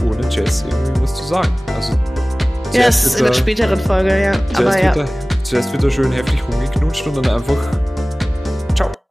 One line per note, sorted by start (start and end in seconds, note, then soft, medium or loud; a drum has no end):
0.00 0.21 D2 loud
0.00 0.20 D3 medium
0.00 0.20 F4 medium
0.00 0.20 A4 medium
0.00 0.20 C5 medium
0.00 0.20 D5 loud
0.12 closed hi-hat soft
0.12 shaker soft
0.22 0.45 D2 loud
0.22 0.44 D3 medium
0.22 0.44 F4 medium
0.22 0.44 A4 medium
0.22 0.44 C5 medium
0.22 0.44 D5 medium
0.22 open hi-hat loud
0.36 closed hi-hat soft
0.36 shaker medium
0.47 0.69 D2 loud
0.47 0.69 D3 medium
0.47 0.69 F4 medium
0.47 0.69 A4 medium
0.47 0.69 C5 medium
0.47 0.69 D5 loud
0.47 kick loud
0.47 clap loud
0.47 closed hi-hat medium
0.47 shaker medium
0.61 shaker soft
0.71 0.93 D2 medium
0.71 0.93 G3 medium
0.71 0.93 F4 medium
0.71 0.93 A4 medium
0.71 0.93 C5 medium
0.71 0.93 D5 medium
0.71 open hi-hat loud
0.85 closed hi-hat soft
0.85 shaker medium
0.95 1.66 G1 loud
0.95 1.65 G3 medium
0.95 1.65 F4 medium
0.95 1.65 G4 medium
0.95 1.65 A#4 medium
0.95 1.65 D5 loud
0.95 kick loud
0.95 closed hi-hat medium
0.95 shaker medium
1.09 closed hi-hat soft
1.09 shaker soft
1.19 cross-stick medium
1.19 open hi-hat loud
1.33 closed hi-hat medium
1.33 shaker medium
1.44 kick loud
1.44 clap loud
1.44 closed hi-hat medium
1.44 shaker medium
1.58 closed hi-hat soft
1.58 shaker soft
1.68 1.90 G1 loud
1.68 1.89 F4 loud
1.68 1.89 G4 medium
1.68 1.89 A#4 medium
1.68 1.89 E5 loud
1.68 cross-stick medium
1.68 open hi-hat loud
1.82 closed hi-hat medium
1.82 shaker medium
1.92 2.14 C2 loud
1.92 2.14 C3 medium
1.92 2.14 E4 medium
1.92 2.14 G4 medium
1.92 2.14 A#4 medium
1.92 2.14 C5 loud
1.92 kick loud
1.92 closed hi-hat medium
1.92 shaker medium
2.06 closed hi-hat soft
2.06 shaker soft
2.16 2.38 C2 loud
2.16 2.38 C3 medium
2.16 2.38 E4 medium
2.16 2.38 G4 medium
2.16 2.38 A#4 medium
2.16 2.38 C5 medium
2.16 open hi-hat loud
2.30 closed hi-hat soft
2.30 shaker medium
2.40 2.63 C2 loud
2.40 2.62 E4 medium
2.40 2.62 G4 medium
2.40 2.62 A#4 medium
2.40 2.62 C5 loud
2.40 kick loud
2.40 clap loud
2.40 closed hi-hat medium
2.40 shaker medium
2.55 shaker soft
2.65 2.87 G1 medium
2.65 2.86 G3 medium
2.65 2.86 F4 medium
2.65 2.86 G4 medium
2.65 2.86 A#4 medium
2.65 2.86 D5 medium
2.65 open hi-hat loud
2.78 closed hi-hat soft
2.78 shaker medium
2.89 3.59 G1 loud
2.89 3.59 G3 medium
2.89 3.59 F4 medium
2.89 3.59 G4 medium
2.89 3.59 A#4 medium
2.89 3.59 D5 loud
2.89 kick loud
2.89 closed hi-hat medium
2.89 shaker medium
3.03 closed hi-hat soft
3.03 shaker soft
3.13 cross-stick medium
3.13 open hi-hat loud
3.27 closed hi-hat medium
3.27 shaker medium
3.37 kick loud
3.37 clap loud
3.37 closed hi-hat medium
3.37 shaker medium
3.51 closed hi-hat soft
3.51 shaker soft
3.61 3.83 D2 loud
3.61 3.82 D3 medium
3.61 3.82 F4 medium
3.61 3.82 A4 medium
3.61 3.82 C5 medium
3.61 3.82 E5 loud
3.61 open hi-hat loud
3.75 closed hi-hat medium
3.75 shaker medium
3.85 4.08 D2 loud
3.85 4.07 D3 medium
3.85 4.07 F4 medium
3.85 4.07 A4 medium
3.85 4.07 C5 medium
3.85 4.07 D5 loud
3.85 kick loud
3.85 closed hi-hat medium
3.85 shaker medium
3.99 closed hi-hat soft
3.99 shaker soft
4.10 4.32 D2 loud
4.10 4.31 D3 medium
4.10 4.31 F4 medium
4.10 4.31 A4 medium
4.10 4.31 C5 medium
4.10 4.31 D5 medium
4.10 open hi-hat loud
4.24 closed hi-hat soft
4.24 shaker medium
4.34 4.56 D2 loud
4.34 4.56 D3 medium
4.34 4.56 F4 medium
4.34 4.56 A4 medium
4.34 4.56 C5 medium
4.34 4.56 D5 loud
4.34 kick loud
4.34 snare medium
4.34 clap loud
4.34 closed hi-hat medium
4.34 shaker medium
4.48 snare medium
4.48 closed hi-hat soft
4.48 shaker soft
4.58 4.80 D2 medium
4.58 4.80 G3 medium
4.58 4.80 F4 medium
4.58 4.80 A4 medium
4.58 4.80 C5 medium
4.58 4.80 D5 medium
4.58 open hi-hat loud
4.66 snare loud
4.72 closed hi-hat soft
4.72 shaker medium
4.82 5.53 G1 loud
4.82 5.52 G3 medium
4.82 5.52 F4 medium
4.82 5.52 G4 medium
4.82 5.52 A#4 medium
4.82 5.52 D5 loud
4.82 kick loud
4.82 closed hi-hat medium
4.82 shaker medium
4.96 closed hi-hat soft
4.96 shaker soft
5.07 cross-stick medium
5.07 open hi-hat loud
5.21 closed hi-hat medium
5.21 shaker medium
5.31 kick loud
5.31 clap loud
5.31 closed hi-hat medium
5.31 shaker medium
5.45 closed hi-hat soft
5.45 shaker soft
5.55 5.77 G2 loud
5.55 5.76 F4 loud
5.55 5.76 G4 medium
5.55 5.76 A#4 medium
5.55 5.76 E5 loud
5.55 cross-stick medium
5.55 open hi-hat loud
5.69 closed hi-hat medium
5.69 shaker medium
5.79 6.01 C2 loud
5.79 6.01 C3 medium
5.79 6.01 E4 medium
5.79 6.01 G4 medium
5.79 6.01 A#4 medium
5.79 6.01 C5 loud
5.79 kick loud
5.79 closed hi-hat medium
5.79 shaker medium
5.93 closed hi-hat soft
5.93 shaker soft
6.03 6.25 C2 loud
6.03 6.25 C3 medium
6.03 6.25 E4 medium
6.03 6.25 G4 medium
6.03 6.25 A#4 medium
6.03 6.25 C5 medium
6.03 open hi-hat loud
6.17 closed hi-hat soft
6.17 shaker medium
6.27 6.50 C2 loud
6.27 6.49 E4 loud
6.27 6.49 G4 medium
6.27 6.49 A#4 medium
6.27 6.49 C5 loud
6.27 kick loud
6.27 clap loud
6.27 closed hi-hat medium
6.27 shaker medium
6.42 shaker soft
6.51 6.74 G1 loud
6.51 6.73 G3 medium
6.51 6.73 F4 medium
6.51 6.73 G4 medium
6.51 6.73 A#4 medium
6.51 6.73 D5 medium
6.51 open hi-hat loud
6.66 closed hi-hat soft
6.66 shaker medium
6.76 7.46 G1 loud
6.76 7.46 G3 medium
6.76 7.46 F4 medium
6.76 7.46 G4 medium
6.76 7.46 A#4 medium
6.76 7.46 D5 loud
6.76 kick loud
6.76 closed hi-hat medium
6.76 shaker medium
6.90 closed hi-hat soft
6.90 shaker soft
7.00 cross-stick medium
7.00 open hi-hat loud
7.14 closed hi-hat medium
7.14 shaker medium
7.24 kick loud
7.24 clap loud
7.24 closed hi-hat medium
7.24 shaker medium
7.38 closed hi-hat soft
7.38 shaker soft
7.48 7.71 D2 loud
7.48 7.69 D3 loud
7.48 7.69 F4 medium
7.48 7.69 A4 medium
7.48 7.69 C5 medium
7.48 7.69 E5 loud
7.48 open hi-hat loud
7.62 closed hi-hat medium
7.62 shaker medium
7.73 7.95 D2 loud
7.73 7.94 D3 medium
7.73 7.94 F4 medium
7.73 7.94 A4 medium
7.73 7.94 C5 medium
7.73 7.94 D5 loud
7.73 kick loud
7.73 closed hi-hat medium
7.73 shaker medium
7.87 closed hi-hat soft
7.87 shaker soft
7.97 8.19 D2 loud
7.97 8.19 D3 medium
7.97 8.18 F4 medium
7.97 8.18 A4 medium
7.97 8.19 C5 medium
7.97 8.18 D5 medium
7.97 open hi-hat loud
8.11 closed hi-hat soft
8.11 shaker medium
8.21 8.43 D2 loud
8.21 8.43 D3 medium
8.21 8.43 F4 medium
8.21 8.43 A4 medium
8.21 8.43 C5 medium
8.21 8.43 D5 loud
8.21 kick loud
8.21 clap loud
8.21 closed hi-hat medium
8.21 shaker medium
8.35 shaker soft
8.45 8.67 D2 loud
8.45 8.67 G3 medium
8.45 8.67 F4 medium
8.45 8.67 A4 medium
8.45 8.67 C5 medium
8.45 8.67 D5 medium
8.45 open hi-hat loud
8.59 closed hi-hat soft
8.59 shaker medium
8.69 8.94 G1 loud
8.69 8.94 G3 medium
8.69 8.94 F4 medium
8.69 8.94 G4 medium
8.69 8.94 A#4 medium
8.69 8.94 D5 loud
8.69 kick loud
8.69 closed hi-hat medium
8.69 shaker medium
8.83 closed hi-hat soft
8.83 shaker soft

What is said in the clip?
ohne Jess irgendwie was zu sagen. Also ja, zuerst es ist wird in der er- späteren Folge, ja. Aber Zuerst, ja. wird er, zuerst wird er schön heftig rumgeknutscht und dann einfach, ciao,